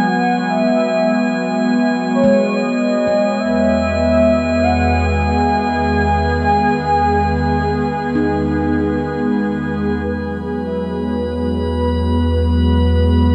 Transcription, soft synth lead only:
\new Staff \with { instrumentName = "Soft synth lead" } { \time 4/4 \key e \major \tempo 4 = 72 fis''8 e''4. r8 cis''8 dis''4 | e''4. fis''8 gis''2~ | gis''2. r4 | b'4 cis''4 b'2 | }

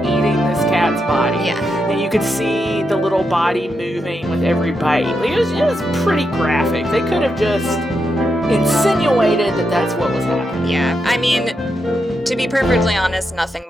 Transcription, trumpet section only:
\new Staff \with { instrumentName = "Trumpet section" } { \time 2/4 \key f \major \tempo 4 = 114 d''8 c''8 d''8 e''8 | d''8. c''16 bes'8 d''8 | g'2~ | g'4 r4 |
c''8 d''8 c''8 b'8~ | b'8. a'16 b'8 a'8 | g'8 e'8 a'8 g'8 | g'4. r8 |
d''8 e''8 d''8 c''8 | bes'8 g'8 a'8. g'16 | f'2~ | f'4 r4 |
f'8 r4. | }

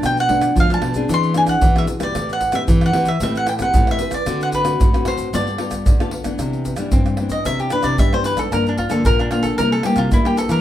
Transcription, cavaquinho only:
\new Staff \with { instrumentName = "Cavaquinho" } { \time 4/4 \key g \major \tempo 4 = 113 g''16 fis''8. f''16 a''8. c'''8 gis''16 fis''8 e''8 d''16~ | d''16 fis''8 e''8 fis''8 e''16 e''16 fis''16 g''16 fis''8 e''8 d''16~ | d''16 fis''16 b'4 c''8 d''4. r8 | \key c \major r4. r16 ees''16 e''16 g'16 b'16 d''16 e''16 c''16 b'16 a'16 |
bes'16 d'16 f'16 a'16 bes'16 d'16 f'16 a'16 bes'16 a'16 g'16 f'16 e'16 g'16 a'16 bes'16 | }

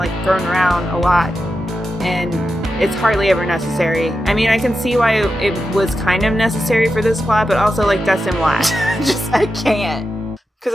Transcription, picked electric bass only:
\new Staff \with { instrumentName = "Picked electric bass" } { \clef bass \time 4/4 \key a \major \tempo 4 = 93 a,,8 e,8 a,,8 e,,8 fis,,8 a,,8 a,,8 e,8 | d,8 d,8 d,8 d,8 d,8 d,8 d,8 d,8 | e,,8 b,,8 e,,8 b,,8 d,8 e,,8 e,,8 gis,,8 | a,,16 r8 a,,2.~ a,,16 | }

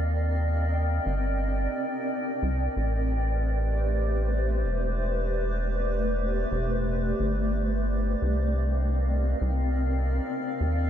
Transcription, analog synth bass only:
\new Staff \with { instrumentName = "Analog synth bass" } { \clef bass \time 4/4 \key c \mixolydian \tempo 4 = 88 ees,4. g,,4 r4 c,8 | a,,2~ a,,8. e,,4~ e,,16~ | e,,4. e,,4 g,,4. | c,4.~ c,16 c,4~ c,16 r8 ees,8 | }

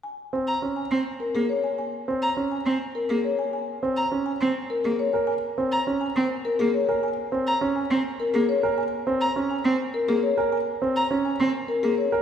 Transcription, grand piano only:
\new Staff \with { instrumentName = "Grand piano" } { \time 3/4 \key c \phrygian \tempo 4 = 103 r8 c'16 r16 des'16 r4. r16 | r8 c'16 r16 des'16 r4. r16 | r8 c'16 r16 des'16 r4. bes'16 | r8 c'16 r16 des'16 r4. bes'16 |
r8 c'16 r16 des'16 r4. bes'16 | r8 c'16 r16 des'16 r4. bes'16 | r8 c'16 r16 des'16 r4. bes'16 | }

